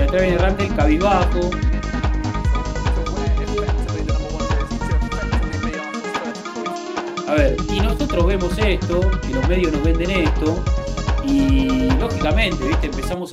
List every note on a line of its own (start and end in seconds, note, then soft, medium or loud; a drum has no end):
0.00 7.37 G#3 medium
0.00 7.37 D#4 medium
0.00 0.72 G#4 loud
0.08 0.15 F#1 medium
0.08 0.14 F#3 medium
0.08 closed hi-hat medium
0.08 high woodblock medium
0.19 0.26 F#1 loud
0.19 open hi-hat loud
0.29 0.36 G#1 loud
0.29 0.32 F3 loud
0.29 closed hi-hat medium
0.39 0.45 F#3 loud
0.39 kick loud
0.39 clap loud
0.39 closed hi-hat medium
0.39 high woodblock soft
0.49 0.56 F#1 medium
0.49 0.53 F#3 medium
0.49 clap soft
0.49 closed hi-hat medium
0.60 0.67 F#2 loud
0.60 0.66 F3 medium
0.60 open hi-hat medium
0.60 high woodblock medium
0.70 0.77 F#1 medium
0.70 0.76 A#3 loud
0.70 closed hi-hat soft
0.80 0.86 G#3 medium
0.80 1.01 G#4 loud
0.80 kick loud
0.80 closed hi-hat medium
0.80 high woodblock soft
0.91 0.98 G#1 medium
0.91 closed hi-hat medium
1.01 1.08 G#1 loud
1.01 1.07 B3 loud
1.01 open hi-hat loud
1.01 ride medium
1.01 high woodblock medium
1.11 1.18 G#1 medium
1.11 1.17 G#3 medium
1.11 1.38 G#4 loud
1.11 closed hi-hat soft
1.21 kick loud
1.21 clap loud
1.21 closed hi-hat medium
1.32 1.39 G#1 medium
1.32 1.38 B3 loud
1.32 closed hi-hat medium
1.32 high woodblock soft
1.42 1.49 G#1 loud
1.42 1.48 G#3 medium
1.42 open hi-hat medium
1.42 ride medium
1.52 1.59 G#1 medium
1.52 2.36 D#4 loud
1.52 closed hi-hat medium
1.52 high woodblock medium
1.62 1.68 B3 loud
1.62 kick loud
1.62 closed hi-hat medium
1.73 1.80 G#1 medium
1.73 1.79 G#3 medium
1.73 closed hi-hat medium
1.83 1.90 G#1 loud
1.83 open hi-hat loud
1.83 ride medium
1.83 high woodblock soft
1.93 2.00 A1 medium
1.93 1.99 B3 loud
1.93 closed hi-hat soft
2.04 2.09 G#3 medium
2.04 kick loud
2.04 clap loud
2.04 closed hi-hat medium
2.04 high woodblock medium
2.14 2.21 G#1 medium
2.14 closed hi-hat medium
2.24 2.31 G#2 loud
2.24 2.30 B3 loud
2.24 open hi-hat loud
2.24 ride medium
2.34 2.41 G#1 medium
2.34 2.40 G#3 medium
2.34 closed hi-hat medium
2.34 high woodblock soft
2.45 2.65 B4 loud
2.45 kick loud
2.45 closed hi-hat medium
2.55 2.62 G#1 medium
2.55 2.61 B3 loud
2.55 closed hi-hat soft
2.55 high woodblock medium
2.65 2.72 G#1 loud
2.65 2.71 G#3 medium
2.65 open hi-hat loud
2.65 ride medium
2.75 2.83 G#1 medium
2.75 3.03 B4 loud
2.75 closed hi-hat medium
2.86 2.92 B3 loud
2.86 kick loud
2.86 clap loud
2.86 closed hi-hat medium
2.86 high woodblock soft
2.96 3.03 G#1 medium
2.96 3.02 G#3 medium
2.96 closed hi-hat medium
3.06 3.13 G#1 loud
3.06 open hi-hat medium
3.06 ride medium
3.06 high woodblock medium
3.16 3.24 G#1 medium
3.16 3.22 B3 loud
3.16 4.01 G#4 loud
3.16 closed hi-hat medium
3.27 3.33 G#3 medium
3.27 kick loud
3.27 closed hi-hat medium
3.37 3.44 G#1 medium
3.37 closed hi-hat medium
3.37 high woodblock soft
3.47 3.54 G#1 loud
3.47 3.53 B3 loud
3.47 open hi-hat loud
3.47 ride medium
3.58 3.65 A1 medium
3.58 3.64 G#3 medium
3.58 closed hi-hat soft
3.58 high woodblock medium
3.68 kick loud
3.68 clap loud
3.68 closed hi-hat medium
3.78 3.85 G#1 medium
3.78 3.84 B3 loud
3.78 closed hi-hat medium
3.88 3.96 G#2 loud
3.88 3.94 G#3 medium
3.88 open hi-hat medium
3.88 ride medium
3.88 high woodblock soft
3.99 4.06 G#1 loud
3.99 closed hi-hat medium
4.09 4.15 A#3 loud
4.09 4.30 C#5 loud
4.09 kick loud
4.09 closed hi-hat medium
4.09 high woodblock medium
4.19 4.26 F#1 medium
4.19 4.25 F#3 medium
4.19 closed hi-hat medium
4.30 4.37 F#1 loud
4.30 open hi-hat loud
4.30 ride medium
4.40 4.47 F#1 medium
4.40 4.46 A#3 loud
4.40 4.67 C#5 loud
4.40 closed hi-hat medium
4.40 high woodblock soft
4.50 4.56 F#3 medium
4.50 kick loud
4.50 clap loud
4.50 closed hi-hat medium
4.60 4.67 F#1 medium
4.60 closed hi-hat medium
4.60 high woodblock medium
4.71 4.78 F#1 loud
4.71 4.77 A#3 loud
4.71 open hi-hat medium
4.71 ride medium
4.81 4.88 F#1 medium
4.81 4.87 F#3 medium
4.81 5.65 A#4 loud
4.81 closed hi-hat medium
4.91 kick loud
4.91 closed hi-hat medium
4.91 high woodblock soft
5.01 5.09 F#1 medium
5.01 5.07 A#3 loud
5.01 closed hi-hat medium
5.12 5.19 F#1 loud
5.12 5.18 F#3 medium
5.12 open hi-hat loud
5.12 ride medium
5.12 high woodblock medium
5.22 5.29 G#1 loud
5.22 closed hi-hat medium
5.32 5.38 A#3 loud
5.32 kick loud
5.32 clap loud
5.32 closed hi-hat medium
5.43 5.50 F#1 medium
5.43 5.48 F#3 medium
5.43 closed hi-hat medium
5.43 high woodblock soft
5.53 5.60 F#2 loud
5.53 open hi-hat medium
5.53 ride medium
5.63 5.70 F#1 medium
5.63 5.69 A#3 loud
5.63 closed hi-hat medium
5.63 high woodblock medium
5.73 5.79 F#3 medium
5.73 5.94 C#5 loud
5.73 closed hi-hat medium
5.84 closed hi-hat medium
5.94 6.00 A#3 loud
5.94 open hi-hat loud
5.94 ride medium
5.94 high woodblock soft
6.04 6.10 F#3 medium
6.04 6.32 G#4 loud
6.04 closed hi-hat medium
6.14 clap loud
6.14 closed hi-hat medium
6.14 high woodblock medium
6.25 6.31 A#3 loud
6.25 closed hi-hat medium
6.35 6.41 F#3 medium
6.35 open hi-hat medium
6.35 ride medium
6.45 7.30 F4 loud
6.45 closed hi-hat medium
6.45 high woodblock soft
6.56 6.62 A#3 loud
6.56 closed hi-hat medium
6.66 6.72 F#3 medium
6.66 closed hi-hat medium
6.66 high woodblock medium
6.76 open hi-hat loud
6.76 ride medium
6.86 6.95 F#4 medium
6.86 closed hi-hat medium
6.97 7.00 G#3 medium
6.97 clap loud
6.97 closed hi-hat medium
6.97 high woodblock soft
7.07 clap soft
7.07 closed hi-hat medium
7.17 7.21 F#3 medium
7.17 open hi-hat medium
7.17 ride medium
7.17 high woodblock medium
7.27 7.33 G#3 medium
7.27 closed hi-hat medium
7.38 7.44 G#3 medium
7.38 13.16 G#3 medium
7.38 13.16 D#4 medium
7.38 7.58 G#4 loud
7.38 kick loud
7.38 closed hi-hat medium
7.38 high woodblock soft
7.48 7.55 G#1 medium
7.48 closed hi-hat medium
7.58 7.65 G#1 loud
7.58 7.62 F#3 loud
7.58 open hi-hat loud
7.58 ride medium
7.58 high woodblock medium
7.69 7.76 G#1 medium
7.69 7.75 G#3 medium
7.69 7.96 G#4 loud
7.69 closed hi-hat medium
7.79 kick loud
7.79 clap loud
7.79 closed hi-hat medium
7.89 7.96 G#1 medium
7.89 7.93 F#3 loud
7.89 closed hi-hat medium
7.89 high woodblock soft
7.99 8.06 G#1 loud
7.99 8.05 G#3 medium
7.99 open hi-hat medium
7.99 ride medium
8.10 8.17 G#1 medium
8.10 8.94 D#4 loud
8.10 closed hi-hat medium
8.10 high woodblock medium
8.20 8.24 F#3 loud
8.20 kick loud
8.20 closed hi-hat medium
8.30 8.37 G#1 medium
8.30 8.36 G#3 medium
8.30 closed hi-hat medium
8.41 8.48 G#1 loud
8.41 open hi-hat loud
8.41 ride medium
8.41 high woodblock soft
8.51 8.58 A1 medium
8.51 8.54 F#3 loud
8.51 closed hi-hat medium
8.61 8.67 G#3 medium
8.61 kick loud
8.61 clap loud
8.61 closed hi-hat medium
8.61 high woodblock medium
8.71 8.78 G#1 medium
8.71 closed hi-hat medium
8.82 8.89 G#2 loud
8.82 8.85 F#3 loud
8.82 open hi-hat medium
8.82 ride medium
8.92 8.99 G#1 medium
8.92 8.98 G#3 medium
8.92 closed hi-hat medium
8.92 high woodblock soft
9.02 9.23 B4 loud
9.02 kick loud
9.02 closed hi-hat medium
9.12 9.20 G#1 medium
9.12 9.16 F#3 loud
9.12 closed hi-hat medium
9.12 high woodblock medium
9.23 9.30 G#1 loud
9.23 9.29 G#3 medium
9.23 open hi-hat loud
9.23 ride medium
9.33 9.40 G#1 medium
9.33 9.60 B4 medium
9.33 closed hi-hat medium
9.43 9.47 F#3 loud
9.43 kick loud
9.43 clap loud
9.43 closed hi-hat medium
9.43 high woodblock soft
9.54 9.61 G#1 medium
9.54 9.59 G#3 medium
9.54 closed hi-hat medium
9.64 9.71 G#1 loud
9.64 open hi-hat loud
9.64 ride medium
9.64 high woodblock medium
9.74 9.81 G#1 medium
9.74 9.78 F#3 loud
9.74 10.58 G#4 loud
9.74 closed hi-hat medium
9.84 9.90 G#3 medium
9.84 kick loud
9.84 closed hi-hat medium
9.95 10.02 G#1 medium
9.95 closed hi-hat medium
9.95 high woodblock soft
10.05 10.12 G#1 loud
10.05 10.08 F#3 loud
10.05 open hi-hat loud
10.05 ride medium
10.15 10.22 A1 loud
10.15 10.21 G#3 medium
10.15 closed hi-hat soft
10.15 high woodblock medium
10.25 kick loud
10.25 clap loud
10.25 closed hi-hat medium
10.36 10.43 G#1 medium
10.36 10.39 F#3 loud
10.36 closed hi-hat medium
10.46 10.53 G#2 loud
10.46 10.52 G#3 medium
10.46 open hi-hat medium
10.46 ride medium
10.46 high woodblock soft
10.56 10.63 G#1 loud
10.56 closed hi-hat medium
10.66 10.70 F3 loud
10.66 10.87 C#5 loud
10.66 kick loud
10.66 closed hi-hat medium
10.66 high woodblock medium
10.77 10.84 F#1 medium
10.77 10.83 F#3 medium
10.77 closed hi-hat medium
10.87 10.94 F#1 loud
10.87 open hi-hat loud
10.87 ride medium
10.97 11.04 F#1 medium
10.97 11.01 F3 loud
10.97 11.25 C#5 loud
10.97 closed hi-hat medium
10.97 high woodblock soft
11.08 11.14 F#3 medium
11.08 kick loud
11.08 clap loud
11.08 closed hi-hat medium
11.18 11.25 F#1 medium
11.18 closed hi-hat medium
11.18 high woodblock medium
11.28 11.35 F#1 loud
11.28 11.32 F3 loud
11.28 open hi-hat loud
11.28 ride medium
11.38 11.46 F#1 medium
11.38 11.44 F#3 medium
11.38 12.23 A#4 loud
11.38 closed hi-hat medium
11.49 kick loud
11.49 closed hi-hat medium
11.49 high woodblock soft
11.59 11.66 F#1 medium
11.59 11.63 F3 loud
11.59 closed hi-hat medium
11.69 11.76 F#1 loud
11.69 11.75 F#3 medium
11.69 open hi-hat loud
11.69 ride medium
11.69 high woodblock medium
11.80 11.87 G#1 medium
11.80 closed hi-hat medium
11.90 11.93 F3 loud
11.90 kick loud
11.90 clap loud
11.90 closed hi-hat medium
12.00 12.07 F#1 medium
12.00 12.06 F#3 medium
12.00 closed hi-hat medium
12.00 high woodblock soft
12.10 12.17 F#2 loud
12.10 open hi-hat loud
12.10 ride medium
12.21 12.28 F#1 medium
12.21 12.24 F3 loud
12.21 closed hi-hat medium
12.21 high woodblock medium
12.31 12.37 F#3 medium
12.31 12.51 C#5 loud
12.31 kick loud
12.31 closed hi-hat medium
12.41 12.48 F#1 medium
12.41 closed hi-hat medium
12.51 12.59 F#1 loud
12.51 12.55 F3 loud
12.51 open hi-hat loud
12.51 ride medium
12.51 high woodblock soft
12.62 12.69 F#1 medium
12.62 12.68 F#3 medium
12.62 12.89 C#5 loud
12.62 closed hi-hat medium
12.72 kick loud
12.72 clap loud
12.72 closed hi-hat medium
12.72 high woodblock medium
12.82 12.89 F#1 medium
12.82 12.86 F3 loud
12.82 closed hi-hat medium
12.93 13.00 F#1 loud
12.93 12.99 F#3 medium
12.93 open hi-hat loud
12.93 ride medium
13.03 13.10 F#1 medium
13.03 13.16 G#4 loud
13.03 closed hi-hat medium
13.03 high woodblock soft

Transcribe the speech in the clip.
atrás viene Ramsdale cabizbajo. In that battle to wear effectively the number one jersey to effectively be Arsenal's first choice. A ver, y nosotros vemos esto, que los medios nos venden esto, y lógicamente, ¿viste? Empezamos